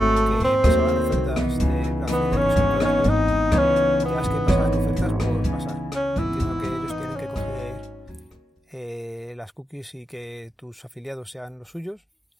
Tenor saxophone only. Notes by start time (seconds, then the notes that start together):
Already playing: A3
0.44 C4
2.12 B3
2.37 C#4
2.85 C#4
3.09 D#4
3.59 C#4
4.05 B3
5.96 C#4
6.19 E4
6.91 D#4
7.16 C#4